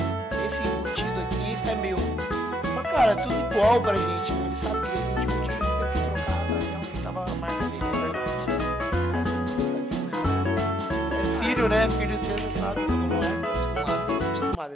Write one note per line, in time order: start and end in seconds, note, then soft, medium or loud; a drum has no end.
0.00 0.18 F#2 medium
0.00 0.29 A4 medium
0.00 0.32 E5 medium
0.31 0.84 C#2 medium
0.31 0.53 C#3 medium
0.31 0.53 E3 medium
0.31 0.53 A3 medium
0.31 0.53 C#4 medium
0.31 0.53 F#4 medium
0.31 0.51 A4 medium
0.31 0.51 C#5 medium
0.31 brush sweep soft
0.31 kick soft
0.31 snare soft
0.52 0.83 A4 medium
0.52 0.85 C#5 medium
0.64 0.76 C#3 medium
0.64 0.76 E3 medium
0.64 0.83 A3 medium
0.64 0.76 A3 medium
0.64 0.83 C#4 medium
0.64 0.76 C#4 medium
0.64 0.83 E4 medium
0.64 0.83 F#4 medium
0.64 0.76 F#4 medium
0.64 kick soft
0.64 snare medium
0.64 hi-hat pedal medium
0.85 0.97 G#4 medium
0.85 0.97 B4 medium
0.85 snare soft
0.97 1.24 B1 medium
0.97 1.19 B2 medium
0.97 1.19 F#3 medium
0.97 1.19 A3 medium
0.97 1.19 D#4 medium
0.97 2.14 F#4 medium
0.97 1.20 F#4 medium
0.97 2.22 A4 medium
0.97 brush sweep medium
0.97 kick soft
0.97 snare soft
1.31 1.59 B1 medium
1.31 1.42 B2 medium
1.31 1.42 F#3 medium
1.31 1.42 A3 medium
1.31 1.42 D#4 medium
1.31 1.43 F#4 medium
1.31 kick soft
1.31 snare medium
1.31 hi-hat pedal soft
1.52 snare soft
1.64 1.92 C#2 medium
1.64 1.85 B2 soft
1.64 1.86 F#3 medium
1.64 1.86 A3 medium
1.64 1.86 D#4 medium
1.64 1.86 F#4 medium
1.64 brush sweep medium
1.64 kick soft
1.64 snare soft
1.97 2.25 D#2 medium
1.97 2.09 B2 medium
1.97 2.09 F#3 medium
1.97 2.16 A3 medium
1.97 2.09 A3 medium
1.97 2.16 B3 medium
1.97 2.16 D#4 medium
1.97 2.09 D#4 medium
1.97 2.16 F#4 medium
1.97 2.09 F#4 medium
1.97 kick soft
1.97 snare medium
1.97 hi-hat pedal medium
2.18 2.29 G#4 medium
2.18 2.31 B4 medium
2.18 snare soft
2.30 2.83 E2 medium
2.30 2.52 E3 medium
2.30 2.52 B3 medium
2.30 2.53 E4 medium
2.30 2.52 E4 medium
2.30 2.52 G#4 medium
2.30 brush sweep medium
2.30 kick soft
2.30 snare soft
2.51 2.63 F#4 medium
2.51 2.64 B4 medium
2.63 2.75 E3 medium
2.63 2.75 B3 medium
2.63 2.75 E4 medium
2.63 2.86 G#4 medium
2.63 2.75 G#4 medium
2.63 2.84 C#5 medium
2.63 kick soft
2.63 snare medium
2.63 hi-hat pedal medium
2.85 3.18 B4 medium
2.85 3.17 E5 loud
2.96 3.50 B1 medium
2.96 3.18 E3 medium
2.96 3.18 B3 medium
2.96 3.18 E4 medium
2.96 3.18 G#4 medium
2.96 brush sweep soft
2.96 kick soft
2.96 snare soft
3.18 3.24 C#5 medium
3.18 3.23 F#5 loud
3.29 3.41 E3 medium
3.29 3.48 G#3 medium
3.29 3.49 B3 medium
3.29 3.41 B3 medium
3.29 3.41 E4 medium
3.29 3.49 E4 soft
3.29 3.41 G#4 medium
3.29 3.49 G#4 medium
3.29 3.49 B4 medium
3.29 3.52 E5 medium
3.29 kick soft
3.29 snare medium
3.29 hi-hat pedal medium
3.51 3.65 G#4 medium
3.51 3.62 C#5 medium
3.51 snare soft
3.62 4.16 F#2 medium
3.62 3.84 C#3 medium
3.62 3.84 E3 medium
3.62 3.84 A3 medium
3.62 3.84 C#4 medium
3.62 3.84 F#4 medium
3.62 3.84 B4 medium
3.62 brush sweep soft
3.62 kick soft
3.62 snare soft
3.84 3.95 F#4 medium
3.84 3.95 A4 medium
3.95 4.07 C#3 medium
3.95 4.08 E3 medium
3.95 4.08 A3 medium
3.95 4.08 C#4 medium
3.95 4.70 F#4 medium
3.95 4.08 F#4 medium
3.95 4.70 A4 medium
3.95 kick soft
3.95 snare medium
3.95 hi-hat pedal medium
4.17 snare soft
4.28 4.82 C#2 medium
4.28 4.50 C#3 medium
4.28 4.51 E3 medium
4.28 4.48 A3 medium
4.28 4.51 A3 medium
4.28 4.48 C#4 medium
4.28 4.51 C#4 medium
4.28 4.48 E4 medium
4.28 4.48 F#4 medium
4.28 4.51 F#4 medium
4.28 brush sweep soft
4.28 kick soft
4.28 snare soft
4.62 4.74 C#3 medium
4.62 4.74 E3 medium
4.62 4.74 A3 medium
4.62 4.74 C#4 medium
4.62 4.74 F#4 medium
4.62 kick soft
4.62 snare medium
4.62 hi-hat pedal medium
4.74 4.82 F#4 medium
4.74 4.83 A4 medium
4.83 5.14 F#4 medium
4.83 5.17 B4 medium
4.83 snare soft
4.94 5.48 B1 medium
4.94 5.16 B2 medium
4.94 5.17 F#3 medium
4.94 5.17 A3 medium
4.94 5.17 D#4 medium
4.94 5.17 F#4 medium
4.94 brush sweep soft
4.94 kick soft
4.94 snare soft
5.16 5.59 A3 medium
5.16 5.59 B3 medium
5.16 5.59 D#4 medium
5.16 5.22 F#4 medium
5.16 5.60 F#4 medium
5.16 5.22 A4 medium
5.28 5.40 B2 medium
5.28 5.40 F#3 medium
5.28 5.40 A3 medium
5.28 5.40 D#4 medium
5.28 5.48 F#4 medium
5.28 5.40 F#4 medium
5.28 5.48 B4 medium
5.28 kick soft
5.28 snare medium
5.28 hi-hat pedal medium
5.49 5.63 A4 medium
5.49 5.60 C#5 medium
5.49 snare soft
5.61 5.90 C#2 medium
5.61 5.83 B2 medium
5.61 5.83 F#3 medium
5.61 5.83 A3 medium
5.61 5.83 D#4 medium
5.61 5.84 F#4 medium
5.61 5.82 B4 medium
5.61 5.83 D#5 loud
5.61 brush sweep soft
5.61 kick soft
5.61 snare soft
5.82 6.14 F#4 medium
5.82 6.17 B4 medium
5.95 6.23 D#2 medium
5.95 6.06 B2 medium
5.95 6.06 F#3 medium
5.95 6.06 A3 medium
5.95 6.06 D#4 medium
5.95 6.07 F#4 medium
5.95 kick soft
5.95 snare medium
5.95 hi-hat pedal medium
6.15 7.23 G#4 medium
6.15 7.23 C#5 medium
6.15 snare soft
6.27 6.81 E2 loud
6.27 6.49 E3 medium
6.27 6.49 B3 medium
6.27 6.49 C#4 medium
6.27 6.49 G#4 medium
6.27 brush sweep soft
6.27 kick soft
6.27 snare soft
6.49 6.60 B3 medium
6.49 6.60 C#4 medium
6.49 6.60 E4 medium
6.49 6.60 G#4 medium
6.60 6.72 E3 medium
6.60 6.72 B3 medium
6.60 6.73 C#4 medium
6.60 6.73 G#4 medium
6.60 kick soft
6.60 snare medium
6.60 hi-hat pedal medium
6.82 snare soft
6.93 7.47 B1 medium
6.93 7.15 E3 medium
6.93 7.15 B3 medium
6.93 7.15 C#4 medium
6.93 7.16 G#4 medium
6.93 brush sweep soft
6.93 kick soft
6.93 snare soft
7.26 7.38 E3 medium
7.26 7.38 B3 medium
7.26 7.38 C#4 medium
7.26 7.39 G#4 medium
7.26 kick soft
7.26 snare medium
7.26 hi-hat pedal medium
7.48 7.60 D#4 medium
7.48 7.59 G#4 medium
7.48 7.59 B4 medium
7.48 snare soft
7.59 8.13 E2 medium
7.59 7.81 E3 medium
7.59 7.81 B3 medium
7.59 7.67 B3 medium
7.59 7.81 D#4 medium
7.59 7.80 E4 medium
7.59 7.81 G#4 medium
7.59 7.66 G#4 medium
7.59 brush sweep soft
7.59 kick soft
7.59 snare soft
7.81 7.93 D#4 medium
7.81 7.95 F#4 medium
7.81 7.93 B4 medium
7.81 kick medium
7.93 8.04 E3 medium
7.93 8.12 B3 medium
7.93 8.05 B3 medium
7.93 8.12 D#4 soft
7.93 8.05 D#4 medium
7.93 8.12 E4 soft
7.93 8.13 E4 medium
7.93 8.14 G#4 medium
7.93 8.12 G#4 medium
7.93 8.05 G#4 medium
7.93 8.14 C#5 medium
7.93 kick soft
7.93 snare medium
7.93 hi-hat pedal medium
8.14 8.45 F#4 medium
8.14 8.45 B4 medium
8.14 8.47 D#5 medium
8.26 8.79 B1 medium
8.26 8.47 E3 medium
8.26 8.48 B3 medium
8.26 8.48 D#4 medium
8.26 8.48 G#4 medium
8.26 brush sweep soft
8.26 kick soft
8.26 snare soft
8.37 snare soft
8.47 8.58 B3 medium
8.47 8.58 D#4 medium
8.47 8.58 E4 medium
8.47 8.58 G#4 medium
8.47 8.59 G#4 medium
8.47 8.59 C#5 medium
8.47 8.60 E5 medium
8.47 snare soft
8.58 8.70 E3 medium
8.58 8.71 B3 medium
8.58 8.71 D#4 medium
8.58 8.71 G#4 medium
8.58 8.80 G#4 medium
8.58 8.79 B4 medium
8.58 8.81 D#5 medium
8.58 kick soft
8.58 snare medium
8.58 hi-hat pedal medium
8.80 8.92 E4 medium
8.80 8.94 G#4 medium
8.80 8.92 C#5 medium
8.80 snare soft
8.92 9.45 F2 medium
8.92 9.14 F3 medium
8.92 9.14 B3 medium
8.92 9.14 C#4 medium
8.92 9.13 F4 medium
8.92 9.12 F4 medium
8.92 9.14 G#4 medium
8.92 9.13 B4 medium
8.92 brush sweep soft
8.92 kick soft
8.92 snare soft
9.13 9.25 B3 medium
9.13 9.25 C#4 medium
9.13 9.24 G#4 medium
9.25 9.37 F3 medium
9.25 9.37 B3 medium
9.25 10.09 B3 medium
9.25 10.09 C#4 medium
9.25 9.37 C#4 medium
9.25 10.15 G#4 medium
9.25 9.37 G#4 medium
9.25 kick soft
9.25 snare medium
9.25 hi-hat pedal medium
9.46 snare soft
9.57 10.11 C#3 medium
9.57 9.80 F3 medium
9.57 9.77 B3 medium
9.57 9.80 B3 soft
9.57 9.77 C#4 medium
9.57 9.80 C#4 medium
9.57 9.77 F4 medium
9.57 9.77 G#4 medium
9.57 9.80 G#4 medium
9.57 brush sweep soft
9.57 kick soft
9.57 snare soft
9.91 10.03 F3 medium
9.91 10.03 B3 medium
9.91 10.03 C#4 medium
9.91 10.03 G#4 medium
9.91 kick soft
9.91 snare medium
9.91 hi-hat pedal medium
10.12 10.24 D#4 medium
10.12 10.26 F4 medium
10.12 10.25 B4 medium
10.12 snare soft
10.24 10.77 F#2 medium
10.24 10.46 C#3 medium
10.24 10.46 E3 medium
10.24 10.46 A3 medium
10.24 10.44 C#4 medium
10.24 10.46 C#4 medium
10.24 10.45 F#4 medium
10.24 10.46 F#4 medium
10.24 10.45 A4 medium
10.24 brush sweep medium
10.24 kick soft
10.24 snare soft
10.45 10.88 A3 medium
10.45 10.88 C#4 medium
10.45 10.88 E4 medium
10.45 10.57 E4 medium
10.45 10.88 F#4 medium
10.45 10.58 A4 medium
10.45 10.58 C#5 medium
10.57 10.69 C#3 medium
10.57 10.69 E3 medium
10.57 10.69 A3 medium
10.57 10.69 C#4 medium
10.57 10.69 F#4 medium
10.57 10.88 A4 medium
10.57 10.91 A4 medium
10.57 10.91 E5 medium
10.57 kick soft
10.57 snare medium
10.57 hi-hat pedal medium
10.79 snare soft
10.90 11.43 C#2 medium
10.90 11.12 C#3 medium
10.90 11.12 E3 soft
10.90 11.12 A3 medium
10.90 11.12 C#4 medium
10.90 11.10 E4 medium
10.90 11.12 F#4 medium
10.90 11.11 A4 medium
10.90 11.10 C#5 medium
10.90 brush sweep soft
10.90 kick soft
10.90 snare soft
11.11 11.42 E4 medium
11.11 11.43 A4 medium
11.11 11.44 C#5 loud
11.23 11.35 C#3 medium
11.23 11.35 E3 medium
11.23 11.35 A3 medium
11.23 11.35 C#4 medium
11.23 11.35 F#4 medium
11.23 kick soft
11.23 snare medium
11.23 hi-hat pedal medium
11.44 11.56 D#4 medium
11.44 11.56 G#4 medium
11.44 11.55 B4 loud
11.44 snare soft
11.56 12.09 B1 medium
11.56 11.78 B2 soft
11.56 11.78 F#3 medium
11.56 11.78 A3 medium
11.56 11.78 D#4 medium
11.56 12.73 D#4 medium
11.56 11.78 F#4 medium
11.56 12.73 F#4 medium
11.56 12.76 A4 medium
11.56 brush sweep medium
11.56 kick soft
11.56 snare soft
11.77 12.20 A3 medium
11.77 12.20 B3 medium
11.77 12.20 D#4 medium
11.77 12.20 F#4 medium
11.89 12.01 B2 medium
11.89 12.01 F#3 medium
11.89 12.01 A3 medium
11.89 12.01 D#4 medium
11.89 12.01 F#4 medium
11.89 kick soft
11.89 snare medium
11.89 hi-hat pedal medium
12.22 12.75 F#1 medium
12.22 12.44 B2 soft
12.22 12.44 F#3 medium
12.22 12.44 A3 medium
12.22 12.44 D#4 medium
12.22 12.44 F#4 medium
12.22 brush sweep soft
12.22 kick soft
12.22 snare soft
12.55 12.67 B2 medium
12.55 12.67 F#3 medium
12.55 12.67 A3 medium
12.55 12.67 D#4 medium
12.55 12.67 F#4 medium
12.55 kick soft
12.55 snare medium
12.55 hi-hat pedal medium
12.76 12.88 D#4 medium
12.76 12.88 G#4 medium
12.76 12.88 B4 medium
12.87 13.41 E2 medium
12.87 13.09 E3 medium
12.87 13.09 B3 medium
12.87 13.08 B3 medium
12.87 13.09 E4 medium
12.87 13.11 E4 medium
12.87 13.10 G#4 medium
12.87 brush sweep medium
12.87 kick soft
12.87 snare soft
13.09 13.20 G#3 medium
13.09 13.20 B3 medium
13.09 13.21 D#4 medium
13.09 13.20 E4 medium
13.09 13.23 F#4 medium
13.09 13.20 G#4 medium
13.09 13.22 B4 loud
13.21 13.33 E3 medium
13.21 13.33 B3 medium
13.21 13.33 E4 medium
13.21 13.42 E4 medium
13.21 13.42 G#4 medium
13.21 13.33 G#4 medium
13.21 13.43 C#5 loud
13.21 kick soft
13.21 snare medium
13.21 hi-hat pedal medium
13.42 13.73 G#4 medium
13.42 13.73 B4 medium
13.42 13.77 E5 loud
13.54 14.07 B1 medium
13.54 13.76 E3 medium
13.54 13.76 B3 soft
13.54 13.76 E4 medium
13.54 13.76 G#4 medium
13.54 brush sweep soft
13.54 kick soft
13.54 snare soft
13.76 13.81 A4 medium
13.76 13.81 C#5 medium
13.76 13.81 F#5 loud
13.87 13.99 E3 medium
13.87 13.99 B3 medium
13.87 13.99 E4 medium
13.87 14.07 G#4 medium
13.87 13.99 G#4 medium
13.87 14.07 B4 medium
13.87 14.07 E5 medium
13.87 kick soft
13.87 snare medium
13.87 hi-hat pedal medium
14.08 14.51 A3 medium
14.08 14.51 C#4 medium
14.08 14.51 E4 medium
14.08 14.19 E4 medium
14.08 14.51 F#4 medium
14.08 14.22 G#4 medium
14.08 14.20 C#5 medium
14.08 snare soft
14.20 14.46 F#2 medium
14.20 14.41 C#3 medium
14.20 14.41 E3 medium
14.20 14.42 A3 medium
14.20 14.42 C#4 medium
14.20 14.40 E4 medium
14.20 14.42 F#4 medium
14.20 14.42 B4 medium
14.20 brush sweep soft
14.20 kick soft
14.20 snare soft
14.42 14.52 C#4 medium
14.42 14.53 F#4 medium
14.42 14.52 A4 medium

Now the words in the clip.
Esse embutido aqui é, é meu. Aí. Falei, cara, tudo igual pra gente, né? Ele sabia, a gente, um dia a gente teve que trocar atrás realmente tava a marca dele, Everlight. Falei, caramba, ele sabia mesmo, era. Você é filho, ah, é, né? Filho seu você sabe quando tô, não é. Tô acostumado também. Tô né? acostumado, né?